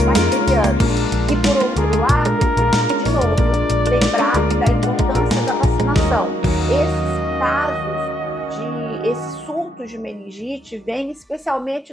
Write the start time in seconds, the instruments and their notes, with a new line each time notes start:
Already playing: french horn section C#3 G#3 A#3 D#4 F4, grand piano G#3 A#3 C#4 F4 A#4, flugelhorn A#4
0.00 picked electric bass C#2, closed hi-hat, shaker
0.15 picked electric bass F2, grand piano G#3 A#3 C#4 F4 A#4, clean electric guitar G#3, snare, closed hi-hat, tambourine, shaker
0.32 closed hi-hat, shaker
0.48 picked electric bass C#2, muted clean electric guitar stroke, open hi-hat
0.64 picked electric bass C#2, clean electric guitar A#3, closed hi-hat, shaker
0.80 picked electric bass A#1, grand piano G#3 D4 F4 A#4, french horn section G#3 A#3 D4, clean electric guitar A#3, flugelhorn D4, kick, closed hi-hat, crash
0.97 closed hi-hat
1.12 picked electric bass A#1, muted clean electric guitar stroke, closed hi-hat
1.28 clean electric guitar G#3, flugelhorn F4, closed hi-hat
1.44 snare, closed hi-hat
1.60 clean electric guitar A#3, closed hi-hat
1.76 picked electric bass D2, grand piano G#3 D4 F4 A#4, flugelhorn G#4, muted clean electric guitar stroke, closed hi-hat
1.93 clean electric guitar G#3, closed hi-hat
2.09 picked electric bass A#2, flugelhorn A#4, muted clean electric guitar stroke, kick, closed hi-hat
2.25 clean electric guitar G#3, closed hi-hat
2.41 clean electric guitar A#3, kick, closed hi-hat
2.57 picked electric bass A#1, grand piano G#3 D4 F4 A#4, closed hi-hat
2.73 picked electric bass A#2, muted clean electric guitar stroke, snare, closed hi-hat
2.89 clean electric guitar C#4, closed hi-hat
3.05 picked electric bass A#1, clean electric guitar A#3, flugelhorn D5, open hi-hat
3.21 picked electric bass F1, closed hi-hat
3.38 picked electric bass A#1, grand piano G#3 D4 F4 A#4, clean electric guitar A#3, kick, closed hi-hat
3.54 closed hi-hat
3.70 picked electric bass A#1, muted clean electric guitar stroke, closed hi-hat
3.86 clean electric guitar D4, closed hi-hat
4.01 snare, closed hi-hat
4.18 clean electric guitar C#4, closed hi-hat
4.34 picked electric bass D2, grand piano G#3 D4 F4 A#4 D5, muted clean electric guitar stroke, closed hi-hat
4.50 clean electric guitar A#3, closed hi-hat
4.67 picked electric bass A#2, grand piano F5, muted clean electric guitar stroke, kick, closed hi-hat
4.83 clean electric guitar G#3, grand piano F#5, closed hi-hat
4.99 clean electric guitar G#3, grand piano A#5, kick, closed hi-hat
5.15 picked electric bass A#1, grand piano G#3 D4 F4 A#4, closed hi-hat
5.31 picked electric bass A#2, clean electric guitar A#3, grand piano G#5, snare, closed hi-hat
5.48 grand piano A#5, closed hi-hat
5.63 picked electric bass A#1, grand piano A#5, muted clean electric guitar stroke, kick, closed hi-hat
5.80 picked electric bass A#1, clean electric guitar G#3, closed hi-hat
5.93 picked electric bass D#2, french horn section D#3 A#3 C#4 F#4 F5, analog polysynth D#3 C#4 F#4, grand piano F#3 C#4 D#4, clean electric guitar F#3, flugelhorn D#5, kick, snare
5.98 grand piano A#4
6.41 picked electric bass D#2, analog polysynth D#3 C#4 F#4, grand piano F#3 C#4 D#4, clean electric guitar F#3, flugelhorn D#5, kick, crash
6.46 grand piano A#4